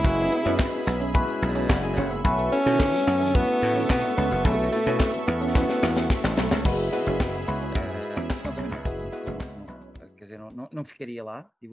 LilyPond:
<<
  \new Staff \with { instrumentName = "Analog synth pad" } { \time 4/4 \key fis \minor \tempo 4 = 109 <gis' e'' b''>1 | <a' e'' cis'''>1~ | <a' e'' cis'''>1 | <gis' e'' b''>1~ |
<gis' e'' b''>1 | }
  \new Staff \with { instrumentName = "Tine electric piano" } { \time 4/4 \key fis \minor << { r2. <fis'' b''>16 <dis'' gis''>16 <cis'' fis''>16 <b' e''>16~ | <b' e''>16 r2. r8. | r1 | r1 |
r1 | } \\ { <gis cis' e' fis' b'>8 r16 <gis cis' e' fis' b'>4 r16 <gis cis' e' fis' b'>4. r8 | <a cis' e' fis' b'>8 r16 <a cis' e' fis' b'>4 r16 <a cis' e' fis' b'>4. r8 | <a cis' e' fis' b'>8 r16 <a cis' e' fis' b'>4 r16 <a cis' e' fis' b'>4. r8 | <gis e' fis' b'>8 <gis e' fis' b'>8. r16 <gis e' fis' b'>4. r4 |
<gis e' fis' b'>8 <gis e' fis' b'>8. r16 <gis e' fis' b'>4. r4 | } >> }
  \new Staff \with { instrumentName = "Alto saxophone" } { \time 4/4 \key fis \minor e'4. r2 r8 | r8 cis'4. b4 b8 b8 | a8 a8 a8 b2 r8 | r1 |
r1 | }
  \new Staff \with { instrumentName = "Clean electric guitar" } { \time 4/4 \key fis \minor r8 b16 cis'16 r8 b16 cis'16 b16 r8 cis'16 r8 cis'16 b16 | r8 b16 cis'16 r8 b16 cis'16 b16 r8 cis'16 r8 cis'16 b16 | r8 b16 cis'16 r8 b16 cis'16 cis'16 r8 b16 r8 a16 a16 | r8 b16 cis'16 r8 b16 cis'16 b16 r8 cis'16 r8 cis'16 b16 |
r8 b16 cis'16 r8 b16 cis'16 b16 r8 cis'16 r8 cis'16 b16 | }
  \new Staff \with { instrumentName = "Slap bass" } { \clef bass \time 4/4 \key fis \minor fis,,8 r16 fis,16 r8 b,,8. r16 b,,8 fis,,8 fis,,8 | b,,8 r16 b,16 r8 fis,8. r16 a,8 b,16 r16 cis,16 fis,,16 | b,,8 r16 b,16 r8 e,8. r16 e,8 r16 a,,16 b,,16 cis,16 | fis,,8 r16 fis,,16 fis,,8 cis,8 fis,8 r16 e,16 r16 cis,16 b,,16 cis,16 |
fis,,8 r16 fis,,16 cis,8 b,,8 fis,8 r16 fis,,16 r8 cis,8 | }
  \new DrumStaff \with { instrumentName = "Drums" } \drummode { \time 4/4 <hh bd>16 hh16 hh16 hh16 <hc bd sn>16 hh16 hh16 hh16 <hh bd>16 hh16 hh16 hh16 <hc bd sn>16 hh16 hh16 hh16 | <hh bd>16 hh16 hh16 hh16 <hc bd sn>16 hh16 hh16 hh16 <hh bd>16 hh16 hh16 hh16 <hc bd sn>16 hh16 hh16 hh16 | <hh bd>16 hh16 hh16 hh16 <hc bd sn>16 hh16 hh16 hh16 <bd sn>16 sn16 sn16 sn16 <bd sn>16 sn16 sn16 sn16 | <cymc bd>16 hh16 hh16 hh16 <hc bd sn>16 hh16 hh16 hh16 <hh bd>16 hh16 hh16 hh16 <hc bd sn>16 hh16 hh16 hh16 |
<hh bd>16 hh16 hh16 hh16 <hc bd sn>16 hh16 hh16 hh16 <hh bd>16 hh16 hh16 hh16 <hc bd sn>16 hh16 hh16 hh16 | }
>>